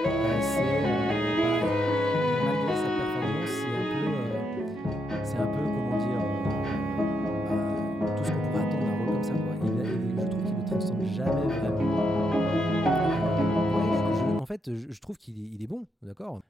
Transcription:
X:1
M:3/4
L:1/16
Q:1/4=113
K:C#m
V:1 name="Violin"
c6 F2 G4 | B8 F4 | G8 z4 | z12 |
z12 | z12 | z12 | z4 E4 G4 |
F2 E8- E2 |]
V:2 name="Synth pluck"
z12 | z12 | z12 | z12 |
z12 | z12 | z12 | C c E c C G z c C c E E |
C c E c C G z c C c E E |]
V:3 name="Cello"
E2 C6 D2 E2 | D2 C2 B,2 C2 D4 | C4 D2 C2 B,2 A,2 | C12- |
C12 | B,12 | F,8- F,2 z2 | E,12- |
E,12 |]
V:4 name="Felt piano"
z12 | z12 | z12 | z12 |
z12 | z12 | z12 | c12 |
f4 e6 z2 |]
V:5 name="Felt piano" clef=bass
[C,,E]2 G,2 G,,2 G,2 d2 E2 | G,,2 D2 D,2 G,2 d2 D2 | A,,2 F2 F,2 G,2 c2 F2 | C,,2 G,,2 [G,Ed]2 G,2 [G,Ed]2 G,,2 |
C,,2 G,2 [G,Ed]2 G,,2 [G,Ed]2 G,2 | G,,2 D,2 [G,DB]2 G,2 [G,DB]2 D,2 | A,,2 F,2 [G,Fc]2 G,2 [G,Fc]2 F,2 | (3C,,2 E2 G,,2 (3G,2 G,,2 G,2 (3G,,2 E2 G,2 |
(3C,,2 E2 G,,2 (3G,2 G,,2 G,2 (3G,,2 E2 G,2 |]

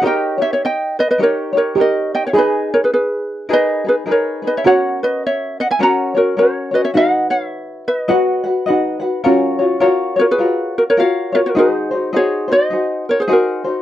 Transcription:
X:1
M:4/4
L:1/16
Q:"Swing" 1/4=104
K:B
V:1 name="Ukulele"
[d=g]2 [ce] [ce] [dg]2 [Bd] [Bd] [Ac]2 [Ac]2 [Ad]2 [dg] [ce] | [Bd]2 [Ac] [GB] [GB]4 [Bd]2 [GB]2 [Ac]2 [Bd] [ce] | [cf]2 [Bd]2 [ce]2 [df] [eg] [fa]2 [FA]2 [Ac]2 [Bd] [ce] | [df]2 [ce]4 [Bd]6 z4 |
[K:F#] z6 [Ac] [GB]3 [FA] [Ac] [ce]2 [Ac] [FA] | [G^B]4 [Gc]2 [Bd]4 [Ac] [GB] [FA]3 z |]
V:2 name="Ukulele"
[D=GAc]2 [DGc]6 [DGAc]2 [DGc]2 [DGAc]4 | [DGB]8 [DGAB]2 [DGB]2 [DGAB]2 [DGB]2 | [CFAc]8 [CFAc]2 [CFc]2 [CFAc]2 [CFc]2 | [FBf]8 [FBdf]2 [FBf]2 [FBdf]2 [FBf]2 |
[K:F#] [EFAc]2 [EFc]2 [EFAc]2 [EFc]2 [EFAc]4 [EFAc]2 [EFc]2 | [DFG^B]2 [DFB]2 [DFGB]2 [DFB]2 [DFGB]4 [DFGB]2 [DFB]2 |]
V:3 name="Steel pan"
A12 =G4 | G16 | F16 | D8 F4 D4 |
[K:F#] C16 | D16 |]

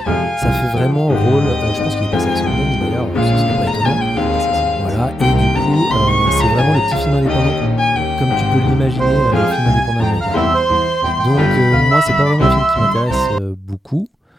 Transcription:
X:1
M:3/4
L:1/16
Q:1/4=175
K:Fm
V:1 name="Violin"
a8 g2 f2 | [K:Ab] e12 | a4 g6 z2 | f6 b2 a2 g2 |
f8- f2 z2 | g2 g2 b2 b2 c'2 d'2- | d'2 b2 a2 b2 f3 z | e4 z2 a2 g4- |
g8 z4 | [K:Fm] a8 b4 | c'12 | =b12 |
c'4 c'4 b4 |]
V:2 name="Bandoneon"
f8 z4 | [K:Ab] z12 | z12 | z12 |
z12 | z12 | z12 | z12 |
z8 c4 | [K:Fm] f2 g2 a2 a2 g2 f2 | =e2 c6 g2 g2- | g4 f2 =e4 =d2 |
=e6 d2 c4 |]
V:3 name="String section"
z12 | [K:Ab] [A,CG]4 [A,CG]4 [A,CG]4 | [A,EF]4 [A,EF]4 [A,EF]4 | [B,DA]4 [B,DA]4 [B,DA]4 |
[CEA]4 [CEA]4 [B,EG]4 | [CEB]4 [CEB]4 [CEB]4 | [DFA]4 [DFA]4 [DFA]4 | [DEG]4 [DEG]4 [DEG]4 |
[A,CG]4 [A,CG]4 [B,C=E]4 | [K:Fm] [A,CF]2 z2 [A,CF]2 z2 [A,CF]2 z2 | [G,C=E]2 z2 [G,CE]2 z2 [G,CE]2 z2 | [G,=B,F]2 z2 [G,B,F]2 z2 [G,B,F]2 z2 |
[G,C=E]2 z2 [G,CE]2 z2 [G,CE]2 z2 |]
V:4 name="Grand piano" clef=bass
[F,,C,F,A,F]2 z2 [C,,C,F,A,F]2 z2 [F,,C,F,A,F]2 z2 | [K:Ab] [A,,,A,,E,A,CG]4 [E,,,E,,E,A,CG]4 [A,,,A,,E,A,CG]4 | [F,,E,F,A,CF]4 [C,,C,E,A,CF]4 [F,,E,F,A,CF]4 | [B,,,B,,D,A,B,F]4 [F,,,F,,D,A,B,F]4 [B,,,B,,D,A,B,F]4 |
[E,,E,A,CA]4 [E,,E,A,CA]4 [E,,E,G,B,G]4 | [C,,C,E,B,CG]4 [G,,,G,,E,B,CG]4 [C,,C,E,B,CG]4 | [D,,D,F,A,DA]4 [A,,,A,,F,A,DA]4 [D,,D,F,A,DA]4 | [E,,E,B,DG]4 [B,,,B,,E,B,DG]4 [E,,E,B,DG]4 |
[A,,,A,,E,A,CG]4 [E,,,E,,E,A,CG]4 [C,,C,=E,B,CG]4 | [K:Fm] [F,,F,A,CA]2 z2 [C,,C,]2 z2 [F,,F,]2 z/2 D,,/2 =D,,/2 E,,/2 | [=E,,=E,G,CG]2 z2 [E,,E,]2 z2 [E,,E,]2 z/2 E,,/2 F,,/2 _G,,/2 | [G,,,G,,=D,G,=B,F]2 z2 [=D,,D,]2 z2 [G,,,G,,]2 z2 |
[C,,C,=E,G,CG]2 z2 [G,,,G,,]2 z2 [C,,C,]2 z/2 F,,,/2 z |]
V:5 name="Double bass" clef=bass
F,,2 z2 C,,2 z2 F,,2 z2 | [K:Ab] A,,,4 E,,4 A,,,4 | F,,4 C,,4 F,,4 | B,,,4 F,,,4 B,,,4 |
E,,4 E,,4 E,,4 | C,,4 G,,,4 C,,4 | D,,4 A,,,4 D,,4 | E,,4 B,,,4 E,,4 |
A,,,4 E,,4 C,,4 | [K:Fm] F,,2 z2 C,,2 z2 F,,2 =D,,2 | =E,,2 z2 E,,2 z2 E,,2 F,,,2 | G,,,2 z2 =D,,2 z2 G,,,2 z2 |
C,,2 z2 G,,,2 z2 C,,2 _G,,,2 |]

